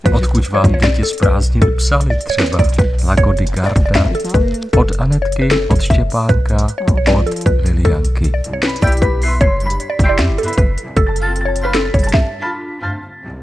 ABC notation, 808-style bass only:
X:1
M:4/4
L:1/16
Q:1/4=154
K:F#phr
V:1 name="808-style bass" clef=bass
B,,,4 z2 B,,,4 z2 B,,,4 | B,,,6 z4 B,,,2 B,,,4 | F,,,4 z2 F,,,2 F,, F,,, z2 F,,,2 z2 | F,,,8- F,,,2 F,,,2 F,,,2 z2 |
B,,,4 z2 B,,,4 z2 B,,,4 | B,,,6 z4 B,,,2 B,,,4 | F,,,4 z2 F,,,2 F,, F,,, z2 F,,,2 z2 | F,,,8- F,,,2 F,,,2 z4 |]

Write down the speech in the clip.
Takže Odkud vám je... děti z prázdnin psali třeba? Lago di Garda, Itálie. od Anetky, od Štěpánka, A od od Lilianky. Lilianky.